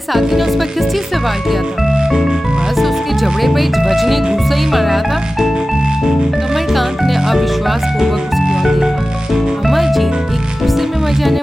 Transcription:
0.14 A1 C#4 E4 A4 C#5, high conga, long guiro
0.31 A1 C#4 E4 A4 C#5, high conga, long guiro
0.46 A1 C#4 E4 A4 C#5, high conga, long guiro
0.80 A1 C#4 E4 A4 C#5, high conga, long guiro
1.13 A1 C#5, high conga, long guiro
1.29 C#5
1.45 A1 C#4 E4 A4, high conga, short guiro
1.63 short guiro
1.78 C#2 E5, low conga, long guiro
1.95 high conga
2.10 E2 C#4 E4 A4 C#5, high conga, short guiro
2.27 C#5, short guiro
2.44 A1 B4, high conga, low conga, long guiro
2.76 A1 C#4 E4 A4, high conga, short guiro
2.93 high conga, short guiro
3.09 C#2 A4, low conga, long guiro
3.26 high conga
3.42 E2 C#4 E4 A4, high conga, low conga, short guiro
3.59 short guiro
3.73 A1 E5, high conga, long guiro
3.90 E5
4.07 A1 C#4 E4 A4, high conga, short guiro
4.24 high conga, short guiro
4.38 C#2 C#5, low conga, long guiro
4.57 high conga
4.72 E2 C#4 E4 A4 E5, high conga, short guiro
4.89 E5, short guiro
5.05 A1 G#5, high conga, long guiro
5.22 high conga
5.37 A1 C#4 E4 A4 A5, high conga, short guiro
5.55 high conga, short guiro
5.69 C#2 A5, low conga, long guiro
5.87 high conga
6.02 E2 C#4 E4 A4, high conga, low conga, short guiro
6.19 short guiro
6.33 D2 D5, high conga, long guiro
6.49 D5, high conga
6.67 D2 D4 F#4 A4, high conga, short guiro
6.84 high conga, short guiro
6.99 F#2 F#5, low conga, long guiro
7.17 high conga
7.32 A1 D4 F#4 A4 D5, high conga, short guiro
7.50 D5, short guiro
7.66 D2 F#5, high conga, low conga, long guiro
7.83 F#5, high conga
7.98 D2 D4 F#4 A4, high conga, short guiro
8.16 high conga, short guiro
8.31 F#2 A5, low conga, long guiro
8.48 high conga
8.63 A1 D4 F#4 A4 F#5, high conga, low conga, short guiro
8.81 F#5, short guiro
8.98 A1 C#5, high conga, long guiro
9.15 C#5
9.29 A1 C#4 E4 A4, high conga, short guiro
9.46 high conga, short guiro
9.63 C#2 E5, low conga, long guiro
9.79 high conga
9.95 E2 C#4 E4 A4 C#5, high conga, short guiro
10.11 B4, short guiro
10.28 A1 A4, high conga, low conga, long guiro
10.60 A1 C#4 E4 B4, high conga, short guiro
10.77 high conga, short guiro
10.93 C#2, long guiro
11.09 low conga
11.25 E2 C#4 E4 A4, low conga, short guiro

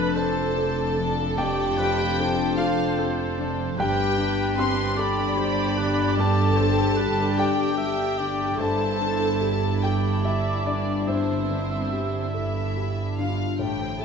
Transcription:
Already playing: F1 F2 F3 A3 D4 F4 A4 B4 D5 B5
0.14 A4 C5 D5 A5
0.56 A3 A4
0.97 F3 D4
1.37 F2 G4 D5 G5
1.78 F3 A3 B4
2.18 D4 A4 C5
2.58 F4 A4 D5 F5
2.99 A3 A4
3.38 F3 D4
3.78 G1 G2 D4 G4 B4 G5
4.18 D3 D4
4.58 C4 D4 G4 C6
4.97 A4 D5 B5
5.36 G3 G4 C5
5.78 D3 D4 B4
6.16 G2 A4 D5 A5
6.57 D3 G3 C5
6.96 D4 G4 B4
7.38 G4 A4 D5 G5
7.78 G3 G4 E5
8.18 D3 D4 D5
8.59 G1 G2 D4 E4 A4 C5 A5
9.01 D3 D4
9.41 G4
9.83 G4 A4 D5 G5
10.24 G3 E4 G4 E5
10.66 D3 D4 D5
11.08 G2 C4 C5 E5
11.50 D3 G3
11.92 G4
12.34 E4 A4 D5 E5
12.76 G3 G4
13.19 D3 D4 F4 F5
13.59 A1 A2 A3 E4 G4 G5
13.81 C4
14.00 A3 C4 E4 A4 A5

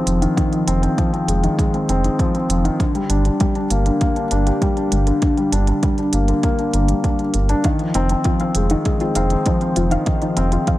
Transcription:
Already playing: D#3 F3 G#3 C4 D#4
0.07 F1 F3, closed hi-hat
0.22 D#3, closed hi-hat
0.37 D#3, kick, closed hi-hat
0.52 F3, closed hi-hat
0.68 F1 C4, closed hi-hat
0.83 C4, closed hi-hat
0.98 F3, kick, closed hi-hat
1.13 C4, closed hi-hat
1.28 F1 G#3, closed hi-hat
1.44 D#3, closed hi-hat
1.59 G#3, kick, closed hi-hat
1.74 C4, closed hi-hat
1.89 F1 C4, closed hi-hat
2.04 D#4, closed hi-hat
2.19 F3, kick, closed hi-hat
2.35 C4, closed hi-hat
2.49 F1 F3, closed hi-hat
2.65 D#3, closed hi-hat
2.79 D3, kick, closed hi-hat
2.95 G3, closed hi-hat
3.10 G1 D4, closed hi-hat
3.25 D4, closed hi-hat
3.40 G3, kick, closed hi-hat
3.55 D4, closed hi-hat
3.70 G1 A#3, closed hi-hat
3.86 D3, closed hi-hat
4.01 A#3, kick, closed hi-hat
4.16 D4, closed hi-hat
4.31 G1 D4, closed hi-hat
4.47 G4, closed hi-hat
4.62 G3, kick, closed hi-hat
4.77 D4, closed hi-hat
4.92 G1 G3, closed hi-hat
5.07 D3, closed hi-hat
5.22 D3, kick, closed hi-hat
5.37 G3, closed hi-hat
5.52 G1 D4, closed hi-hat
5.67 D4, closed hi-hat
5.83 G3, kick, closed hi-hat
5.98 D4, closed hi-hat
6.13 G1 A#3, closed hi-hat
6.28 D3, closed hi-hat
6.43 A#3, kick, closed hi-hat
6.59 D4, closed hi-hat
6.74 G1 A#4, closed hi-hat
6.88 G3, closed hi-hat
7.04 D4, kick, closed hi-hat
7.19 D3, closed hi-hat
7.34 G1 D3, closed hi-hat
7.49 D4, closed hi-hat
7.64 D#3 F5, kick, closed hi-hat
7.79 F3, closed hi-hat
7.94 F1 C4 D#4, closed hi-hat
8.09 C4, closed hi-hat
8.24 F3 F4, kick, closed hi-hat
8.40 C4 F5, closed hi-hat
8.55 F1 G#3, closed hi-hat
8.70 D#3 D#4, closed hi-hat
8.85 G#3, kick, closed hi-hat
9.00 C4 F4, closed hi-hat
9.15 F1 C4 F5, closed hi-hat
9.30 D#4, closed hi-hat
9.46 F3 D#4, kick, closed hi-hat
9.61 C4, closed hi-hat
9.76 F1 F3 F4, closed hi-hat
9.91 D#3 F5, closed hi-hat
10.06 D#3, kick, closed hi-hat
10.21 F3 D#4, closed hi-hat
10.37 F1 C4, closed hi-hat
10.52 C4 F4, closed hi-hat
10.67 F3 F5, kick, closed hi-hat

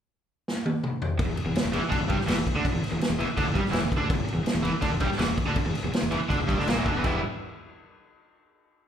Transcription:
0.48 snare
0.66 high tom
0.84 mid tom
1.02 floor tom
1.19 muted overdriven electric guitar stroke, muted fingered electric bass stroke, kick, crash
1.26 E1 E2
1.37 muted overdriven electric guitar stroke, muted fingered electric bass stroke, crash
1.46 E1 E2
1.55 muted fingered electric bass stroke, muted overdriven electric guitar stroke, snare, crash
1.65 E1 E2
1.72 E1 E2 E3, crash
1.83 muted overdriven electric guitar stroke, muted fingered electric bass stroke
1.90 D2 D3 D4, kick, crash
2.00 E1 E2
2.08 G1 G2 G3, kick, crash
2.19 muted overdriven electric guitar stroke, muted fingered electric bass stroke, snare
2.26 E1 E2 E3, snare, crash
2.37 E1 E2
2.46 muted overdriven electric guitar stroke, muted fingered electric bass stroke, kick, crash
2.55 D2 D3 D4
2.64 muted overdriven electric guitar stroke, muted fingered electric bass stroke, kick, crash
2.73 E1 E2
2.82 muted overdriven electric guitar stroke, muted fingered electric bass stroke, snare, crash
2.91 E1 E2
2.99 muted overdriven electric guitar stroke, muted fingered electric bass stroke, snare, crash
3.09 E1 E2
3.18 E1 E2 E3, crash
3.28 muted fingered electric bass stroke, muted overdriven electric guitar stroke
3.37 D2 D3 D4, kick, crash
3.44 E1 E2
3.54 G1 G2 G3, kick, crash
3.62 muted overdriven electric guitar stroke, muted fingered electric bass stroke, snare
3.71 E1 E2 E3, snare, crash
3.81 E1 E2
3.89 muted overdriven electric guitar stroke, muted fingered electric bass stroke, kick, crash
3.97 D2 D3 D4
4.07 muted overdriven electric guitar stroke, muted fingered electric bass stroke, kick, crash
4.15 E1 E2
4.26 muted overdriven electric guitar stroke, muted fingered electric bass stroke, crash
4.34 E1 E2
4.44 muted overdriven electric guitar stroke, muted fingered electric bass stroke, snare, crash
4.53 E1 E2
4.61 E1 E2 E3, crash
4.73 muted overdriven electric guitar stroke, muted fingered electric bass stroke
4.81 D2 D3 D4, kick, crash
4.90 E1 E2
5.00 G1 G2 G3, kick, crash
5.09 muted overdriven electric guitar stroke, muted fingered electric bass stroke, snare
5.18 E1 E2 E3, snare, crash
5.27 E1 E2
5.37 muted overdriven electric guitar stroke, muted fingered electric bass stroke, kick, crash
5.46 D2 D3 D4
5.56 muted fingered electric bass stroke, muted overdriven electric guitar stroke, kick, crash
5.66 E1 E2
5.74 muted overdriven electric guitar stroke, muted fingered electric bass stroke, snare, crash
5.84 E1 E2
5.93 muted overdriven electric guitar stroke, muted fingered electric bass stroke, snare, crash
6.02 E1 E2
6.10 E1 E2 E3, crash
6.20 muted overdriven electric guitar stroke, muted fingered electric bass stroke
6.29 D2 D3 D4, kick, crash
6.39 E1 E2
6.46 G1 G2 G3, kick, crash
6.57 D2 D3 D4, snare
6.67 A#1 A#2 A#3, snare, crash
6.77 E1 E2 E3
6.85 D2 D3 D4, kick, crash
6.95 E1 E2 E3
7.04 E1 E3 G3 B3 E4, kick, crash

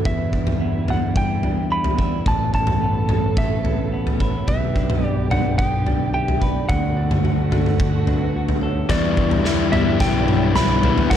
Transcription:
0.05 E2 D3 G3 E4 B4 E5, kick, floor tom
0.33 D4, kick
0.47 floor tom, mid tom
0.60 B3 E5
0.88 D4 F#5, floor tom, mid tom
1.15 G3 G5, kick
1.43 D4, floor tom
1.70 B3 E5 B5
1.84 floor tom
1.98 E4 D5, kick
2.26 A1 A2 C#3 B3 A4 A5, kick, floor tom
2.53 C#4 A5, kick
2.67 floor tom, mid tom
2.81 B3
3.09 C#4 A4, floor tom, mid tom
3.37 A3 E5, kick
3.63 C#4 B4, floor tom
3.92 B3
4.07 floor tom
4.20 E4 C#5, kick
4.48 B1 D3 B3 G4 B4 E5, kick, floor tom
4.76 D4, kick
4.90 floor tom, mid tom
5.03 G4 D5
5.31 D4 F#5, floor tom, mid tom
5.58 B3 G5, kick
5.87 D4, floor tom
6.14 G4 E5 G5
6.28 floor tom
6.41 B4 D5, kick
6.69 D2 D3 A3 F#4 F#5, kick, floor tom
6.97 D4
7.11 floor tom, mid tom
7.24 F#4, mid tom
7.51 D4 A4, floor tom, mid tom
7.66 mid tom
7.80 D3, kick
8.07 D4 B4, floor tom
8.36 F#4
8.48 floor tom
8.61 A4 C#5
8.89 E2 E3 G3 B3 D4 E4 G4 D5 E5 C#6, kick, snare, floor tom
9.17 G3, kick
9.31 floor tom
9.44 E2 D3 E3 G3 B3 E4, snare
9.72 E3 G3 B3 E4 D5 E5, floor tom, mid tom
10.00 B1 E3 G3 B3 E4 G5, kick, snare, floor tom
10.27 G3 C#5, mid tom
10.55 D3 E3 G3 B3 E4 B5, snare, floor tom
10.83 E3 G3 B3 E4 B4, floor tom
10.98 floor tom
11.10 A1 A2 E3 A3 C#4 E4 B4 F#5 A5, kick, snare, floor tom

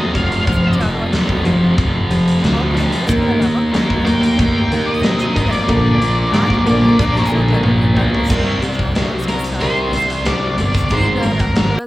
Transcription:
Already playing: F2 C3 F3 D#5
0.14 F1 F2 C3 F3 F5, kick, closed hi-hat
0.32 closed hi-hat
0.47 F1 F2 C3 F3, kick, closed hi-hat
0.79 F1 F2 C3, closed hi-hat
1.11 D#2 F2 C3 F3, snare, closed hi-hat
1.29 kick
1.45 F1 F2 C3 F3, closed hi-hat
1.76 F1 F2 C3 F3, kick, closed hi-hat
2.09 F1 F2 C3 F3, closed hi-hat
2.28 closed hi-hat
2.42 D2 F2 C3 F3, snare, closed hi-hat
2.74 F2 C3 F3, snare, closed hi-hat
2.92 closed hi-hat
3.07 D#2 D#3 A#3 D#4, kick, closed hi-hat
3.40 D#2 D#3 A#3, closed hi-hat
3.73 D#2 D#3 A#3 D#4, snare, closed hi-hat
3.90 kick
4.05 D#2 D#3 A#3 D#4 G5, closed hi-hat
4.22 G5, closed hi-hat
4.39 D#2 D#3 A#3 D#4, kick, closed hi-hat
4.71 D#2 D#3 A#3 D#4, closed hi-hat
4.86 D#5
5.01 C3 D#3 A#3 D#4, snare, closed hi-hat
5.35 G#1 D#3 A#3 D#4, kick, closed hi-hat
5.51 D5, closed hi-hat
5.68 A#1 A#2 D3 F3 A#3, kick, closed hi-hat
6.00 A#1 A#2 D3, closed hi-hat
6.33 G#2 A#2 D3 F3 A#3, snare, closed hi-hat
6.50 kick
6.65 A#1 A#2 D3 F3 A#3 D5, closed hi-hat
6.99 A#1 A#2 F3 A#3, kick, snare
7.16 snare
7.30 A#1 A#2 D3 A#3
7.48 high tom
7.63 A#1 A#2 D3 F3 A#3, mid tom
7.96 A#2 D3 F3 A#3, floor tom
8.14 floor tom
8.30 C2 C3 D#3 G3 C4, kick, crash
8.62 C2 C3 D#3 G3, closed hi-hat
8.79 kick
8.95 C2 C3 D#3 G3, snare, closed hi-hat
9.28 C3 D#3 G3 A#4, closed hi-hat
9.44 closed hi-hat
9.60 C2 C3 D#3 G3 C4 C5, closed hi-hat
9.92 C2 C3 D#3 G3, closed hi-hat
10.10 closed hi-hat
10.25 C2 C3 D#3 G3 D5, snare, closed hi-hat
10.58 G1 C3 D#3 G3, closed hi-hat
10.74 kick, closed hi-hat
10.90 G#1 G#2 D#3 G#3 C4 D#4 C5, kick, closed hi-hat
11.23 G#1 G#2 D#3 G#3 C4 A#4, closed hi-hat
11.39 kick, closed hi-hat
11.55 G#1 G#2 D#3 G#3 C4, snare, closed hi-hat

